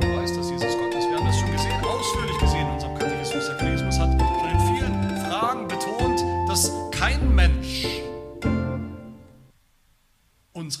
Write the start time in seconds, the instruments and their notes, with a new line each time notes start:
0.00 upright bass F2, nylon-string guitar F3, hollow-body jazz guitar F4, mandolin A#5
0.61 nylon-string guitar F4 A#4 D5, hollow-body jazz guitar F4, mandolin A#5
0.92 hollow-body jazz guitar F4, mandolin A5
1.17 nylon-string guitar G3, mandolin A#5
1.22 upright bass G1, hollow-body jazz guitar G4
1.29 hollow-body jazz guitar G4, mandolin A#5
1.37 hollow-body jazz guitar G4, mandolin A#5
1.46 hollow-body jazz guitar G4, mandolin A#5
1.57 hollow-body jazz guitar G4, mandolin A#5
1.63 hollow-body jazz guitar G4
1.70 hollow-body jazz guitar G4, mandolin A#5
1.82 nylon-string guitar G4 A4 A#4, hollow-body jazz guitar A4, mandolin C6
1.91 hollow-body jazz guitar A4, mandolin C6
1.99 hollow-body jazz guitar A4, mandolin C6
2.05 hollow-body jazz guitar A4, mandolin C6
2.14 upright bass D2, hollow-body jazz guitar A4, mandolin C6
2.19 hollow-body jazz guitar A4, mandolin C6
2.28 hollow-body jazz guitar A4, mandolin C6
2.35 hollow-body jazz guitar A4, mandolin C6
2.39 upright bass D2, nylon-string guitar D3, hollow-body jazz guitar G4, mandolin A#5
3.00 nylon-string guitar G4 A4 A#4, mandolin G5
3.05 hollow-body jazz guitar D4
3.31 hollow-body jazz guitar D4, mandolin F5
3.59 upright bass C2, nylon-string guitar C3, hollow-body jazz guitar E4, mandolin G5
4.19 nylon-string guitar E4 G4 C5, hollow-body jazz guitar E4, mandolin A5
4.27 hollow-body jazz guitar F4, mandolin A5
4.34 mandolin A5
4.39 hollow-body jazz guitar F4
4.43 hollow-body jazz guitar F4, mandolin A5
4.50 upright bass G2, hollow-body jazz guitar F4, mandolin A5
4.54 mandolin A5
4.59 hollow-body jazz guitar F4, mandolin A5
4.67 hollow-body jazz guitar F4
4.76 mandolin G5
4.81 upright bass G2, nylon-string guitar G3, hollow-body jazz guitar E4
4.87 hollow-body jazz guitar E4, mandolin G5
4.94 hollow-body jazz guitar E4, mandolin G5
5.02 hollow-body jazz guitar E4, mandolin G5
5.09 hollow-body jazz guitar E4, mandolin G5
5.16 hollow-body jazz guitar E4, mandolin G5
5.24 hollow-body jazz guitar E4, mandolin G5
5.41 nylon-string guitar E4 G4 C5
5.70 hollow-body jazz guitar G4, mandolin A#5
5.99 upright bass F2, nylon-string guitar F3, hollow-body jazz guitar F4, mandolin A5
6.64 nylon-string guitar D4 F4 A4
6.94 upright bass C2
7.21 upright bass C2, nylon-string guitar C3
7.83 nylon-string guitar D4 F4 A4
8.42 upright bass F1, nylon-string guitar F2 C3 A3 D4 C5, mandolin F5
8.46 hollow-body jazz guitar D4